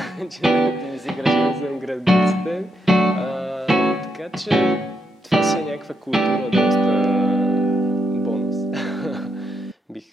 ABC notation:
X:1
M:4/4
L:1/8
Q:"Swing 16ths" 1/4=74
K:Glyd
V:1 name="Clean electric guitar"
z [E,B,DG] z [E,B,DG] z [F,A,DF] z [F,A,DF] | z [E,A,CF] z [E,A,CF] z [E,A,DG] z [E,A,DG] | [G,B,DG]8 |]